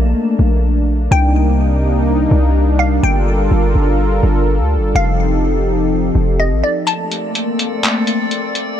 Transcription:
Already playing: A#1 A3 A#3 D4 A5
0.39 A#1
1.11 C2 C3 G3 A#3 D#4 G5
2.31 C2
2.79 F5
3.03 G1 F4 A4 A#4 G5
3.51 G1
3.75 G1
4.23 G1
4.59 D2
4.77 G1
4.95 F1 F3 C4 D#4 G4 F5
6.15 F1
6.40 D#5
6.51 A1
6.64 D5
6.87 A3 A#3 C4 A4 D5 A5, closed hi-hat
7.12 closed hi-hat
7.35 closed hi-hat
7.59 closed hi-hat
7.83 clap, closed hi-hat
8.07 closed hi-hat
8.31 closed hi-hat
8.55 closed hi-hat

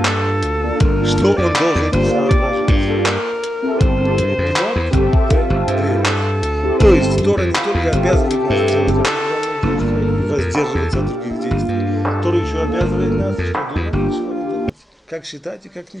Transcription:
Already playing: G2
0.05 A4, clap, closed hi-hat
0.43 D2, closed hi-hat
0.62 A#3 D4 F4 A4
0.80 G1 A#4, kick, closed hi-hat
1.00 A#3 D4 F4 A4
1.18 G2, closed hi-hat
1.37 F2 D5
1.56 clap, closed hi-hat
1.75 E2
1.91 G1 A#3 D4 F4 G4 C5, closed hi-hat
2.29 D5, kick, closed hi-hat
2.68 G2, kick, closed hi-hat
2.87 A#3 D4 F4 A4
3.04 A#4, clap, closed hi-hat
3.44 closed hi-hat
3.62 C4 E4 G4 A4
3.79 G1 C5, kick, closed hi-hat
4.00 C4 E4 G4 A4
4.18 G2, closed hi-hat
4.38 F2
4.56 clap, closed hi-hat
4.76 E2
4.91 G1 C4 G4 A4 E5, kick, closed hi-hat
5.13 kick
5.29 F4, muted slap bass stroke, kick, closed hi-hat
5.50 G1
5.68 G2, closed hi-hat
5.87 C4 E4 G4 A4
6.04 A4, clap, closed hi-hat
6.42 D2, closed hi-hat
6.63 C4 E4 G4 A4
6.79 G1 C5, kick, closed hi-hat
7.00 C4 E4 G4 A4
7.17 G2, closed hi-hat
7.37 F2
7.54 F4, clap, closed hi-hat
7.75 E2
7.91 G1 C4 G4 A4 E5, closed hi-hat
8.13 kick
8.28 G4, closed hi-hat
8.50 G2
8.68 closed hi-hat
8.87 G1 C4 E4 G4 A4, closed hi-hat
9.05 A4, clap, closed hi-hat
9.43 closed hi-hat
9.62 F1 A#3 D4 F4 A4
9.80 G1 A#4
10.00 A#3 D4 F4 A4
10.18 G2
10.38 F2
10.55 A4, clap
10.75 E2
10.91 G1 A#3 D4 F4 G4
11.30 F4, muted slap bass stroke
11.51 G1
11.68 G2
11.88 A#3 D4 F4 A4
12.06 A4, clap
12.43 D2
12.62 A#3 D4 F4 A4
12.80 G1 A#4
12.99 A#3 D4 F4 A4
13.18 G2
13.38 F2
13.55 clap
13.76 E2
13.91 G1 A#3 D4 F4 G4
14.31 F4

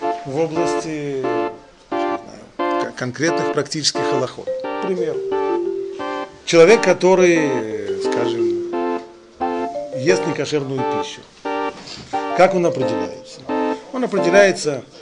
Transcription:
Already playing: D4 F4 A4
0.04 F5
0.55 D4 F4 A4
1.23 D4 F4 A4
1.92 D4 F4 G4
2.59 D4 F4 C5
3.28 D4 F4 A4
3.95 D4 F4 A4
4.47 C5
4.64 D4 G4 A#4
4.98 A#4
5.14 G4
5.31 D4 G4 A4
5.49 F4
5.65 G4
5.99 D4 G4 C5
6.68 D4 G4 A#4
7.20 C5
7.35 C4 D#4 A4
7.71 A4
7.88 G4
8.04 C4 D#4 G4 A4
8.21 F4
8.39 F4
8.73 C4 F4 A4
9.40 C4 F4 A4 G5
9.59 F5
9.75 D5
9.93 C5
10.09 D4 G4 A#4
10.78 D4 G4 A4
11.45 D4 G4 A#4
12.13 D4 G4 A#4 G5
12.30 F5
12.47 D5
12.65 C5
12.81 C4 D#4 A4 C5
13.49 C4 D#4 A4
14.17 C4 F4 A4 D5
14.34 F5

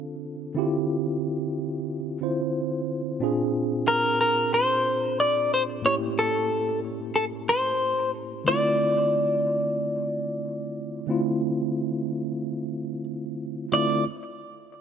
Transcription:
Already playing: D3 C4 D4 F4 A4
0.55 D3 C4 E4 F4 G4
2.21 D3 C4 E4 F4 C5
3.20 A#2 C4 D4 F4 G#4
3.88 A#4
4.21 A#4
4.54 C5
5.20 D5
5.54 C5
5.82 A2 A#3 C#4 E4 G4 C#5
6.19 A4
7.16 A4
7.49 C5
8.44 D3 A3 C4 E4 D5
8.49 F4
11.07 D3 A3 C4 E4
11.11 F4
13.72 D3 A3 C4 E4 F4 D5

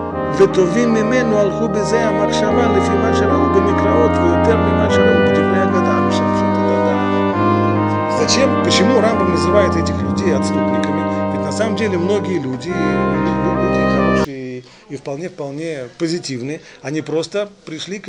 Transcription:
Already playing: G#3 A#3 C5
0.09 D#2 G3 C4 D#4 D#5
0.51 D4
0.90 G3 C4
1.30 G#3
1.68 G3 C4 D#4 D#5
2.10 A#3
2.48 F2 G#4 D5
2.88 G4
3.28 G#3 D4 F4
3.69 D#4
4.07 G#3 C4 F5
4.49 A#3 D4
4.88 G2 G3 B3 B4 D5
5.29 G4
5.69 F4 D5
6.09 D#4
6.52 G3 B3 B4
6.93 D4
7.33 G#2 D#3 C4 F4 C5
7.76 D#4
8.18 G2 A#3 D4
8.63 C4
9.10 F2 D3 G#3 F4 D5
9.97 G2 D#3 G3 D#4 C5
11.79 G2 D3 G3 B4
12.69 C2 D#3 G3 C4 F4
13.15 D#4
13.55 D#3 G3 C4 D#5
13.99 D5
14.20 A#4

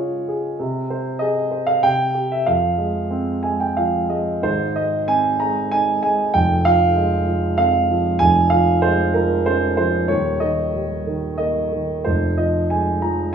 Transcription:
Already playing: C#3 F4 G#4 C#5 D#5 F5
0.28 G#4
0.59 C3
0.90 C5
1.19 G#4 D#5
1.51 C5
1.67 F5
1.83 C3 G5
2.14 G4
2.32 E5
2.46 F2 F5
2.78 G#3
3.10 C4
3.43 G#3 G#5
3.60 G5
3.77 F3 F5
4.09 G#3 D#5
4.43 G#1 G#2 C5
4.76 G#3 D#5
5.08 C4 G#5
5.40 G#3 A#5
5.71 D#4 G#5
6.03 G#3 G#5
6.34 F1 F2 G5
6.65 F3 F5
6.95 G#3
7.27 F3
7.58 C4 F5
7.89 F3
8.19 F1 F2 G#5
8.50 F3 F5
8.82 G#3 C5
9.14 F3 A#4
9.46 C#4 C5
9.77 F3 C5
10.08 D#1 D#2 C#5
10.40 D#3 D#5
10.74 G3
11.07 D#3
11.38 A#3 D#5
11.72 D#3
12.05 F1 F2 C5
12.37 F3 D#5
12.70 G#3 G#5
13.01 F3 A#5

